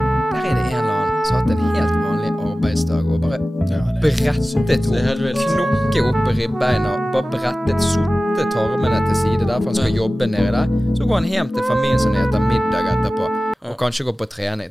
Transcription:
0.00 0.17 C2 medium
0.00 1.48 D#3 medium
0.00 0.88 B3 medium
0.00 0.88 C4 medium
0.00 0.34 A4 loud
0.00 0.89 A4 medium
0.31 0.70 F#4 medium
0.31 muted fingered electric bass stroke soft
0.52 0.66 B1 medium
0.71 1.43 A4 medium
1.09 muted fingered electric bass stroke soft
1.30 1.44 B1 medium
1.45 1.96 E2 loud
1.45 2.47 E3 medium
1.45 2.48 A3 medium
1.45 2.48 B3 medium
1.45 2.48 D4 medium
1.45 2.60 G#4 medium
2.45 muted fingered electric bass stroke soft
2.62 3.27 E2 medium
2.62 3.30 E3 medium
2.62 3.30 B3 medium
2.62 3.30 D4 medium
2.62 3.31 G#4 medium
3.01 3.21 B4 medium
3.22 3.59 D5 medium
3.41 muted fingered electric bass stroke soft
3.61 3.76 F#2 medium
3.61 3.98 E5 medium
3.79 4.43 A#1 medium
4.16 4.51 D3 medium
4.16 4.51 A#3 medium
4.16 4.51 C4 medium
4.16 4.52 A4 medium
4.55 5.06 A1 loud
4.55 5.57 C#3 loud
4.55 5.57 A3 loud
4.55 5.58 B3 medium
4.55 5.58 G#4 loud
5.36 5.97 C#5 loud
5.55 muted fingered electric bass stroke soft
5.71 6.36 G#1 medium
5.71 7.07 C#3 medium
5.71 7.07 A3 medium
5.71 7.08 B3 medium
5.71 7.08 A4 medium
5.95 6.12 B4 medium
6.13 6.29 A4 medium
6.51 7.18 F#4 medium
6.51 muted fingered electric bass stroke soft
6.72 6.86 G#1 medium
7.23 7.32 D#4 medium
7.30 7.67 E4 medium
7.65 8.16 F#1 loud
7.65 8.67 F#3 medium
7.65 8.68 A3 medium
7.65 8.68 E4 medium
7.65 8.09 E4 medium
7.65 8.68 G#4 medium
8.08 8.84 G#4 medium
8.65 muted fingered electric bass stroke soft
8.81 9.47 F#1 medium
8.81 9.50 F#3 medium
8.81 9.50 A3 medium
8.81 9.50 E4 medium
8.81 9.51 A4 medium
8.86 9.58 A4 medium
9.59 10.27 F#3 medium
9.59 9.67 G#3 soft
9.59 10.28 E4 medium
9.59 10.28 G#4 medium
9.59 muted fingered electric bass stroke soft
9.66 10.31 A3 medium
9.82 9.96 G#1 medium
10.36 11.19 B1 medium
10.36 11.72 A3 medium
10.36 11.72 C4 medium
10.36 11.73 D#4 medium
10.36 11.73 B4 medium
11.55 12.10 C5 loud
11.75 muted fingered electric bass stroke soft
11.92 12.56 C2 medium
11.92 13.27 A3 medium
11.92 13.27 C4 medium
11.92 13.28 D#4 medium
11.92 13.28 A4 medium
12.15 12.31 B4 medium
12.32 13.05 A4 medium
12.70 muted fingered electric bass stroke soft
12.91 13.05 B1 medium
13.09 13.54 A4 medium

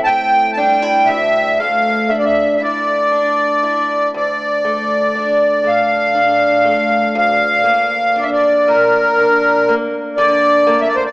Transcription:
0.00 1.08 A2 medium
0.00 1.19 C4 medium
0.00 0.57 E4 medium
0.00 0.09 A5 medium
0.06 1.60 A3 medium
0.06 0.51 G5 loud
0.53 0.58 A5 medium
0.57 0.82 D4 medium
0.57 1.09 G5 medium
0.82 1.17 E4 medium
1.06 4.13 D2 medium
1.06 1.59 E5 loud
1.59 4.64 A3 medium
1.59 2.11 F5 medium
2.09 3.11 D4 medium
2.09 2.16 E5 medium
2.19 2.25 D5 medium
2.25 2.55 E5 medium
2.56 3.62 E4 soft
2.56 2.62 E5 medium
2.62 4.11 D5 medium
3.12 5.15 D4 soft
3.63 4.24 E4 medium
4.14 7.14 D2 medium
4.14 5.71 D5 medium
4.65 5.63 A3 soft
5.15 6.15 D4 medium
5.64 6.64 A3 soft
5.64 7.16 F5 medium
6.15 8.15 D4 medium
6.65 7.25 A3 soft
7.15 10.15 D2 medium
7.15 8.20 F5 medium
7.64 8.67 A#3 medium
8.16 9.18 D4 medium
8.16 8.24 D5 medium
8.23 8.30 E5 medium
8.33 8.69 D5 medium
8.68 9.68 A#3 medium
8.68 9.75 A#4 medium
9.19 11.12 D4 medium
9.69 10.66 A#3 medium
10.17 11.12 D3 medium
10.17 10.81 D5 loud
10.67 11.12 A#3 medium
10.81 10.88 E5 medium
10.88 10.96 D5 medium
10.96 11.04 C5 medium
11.06 11.12 D5 medium

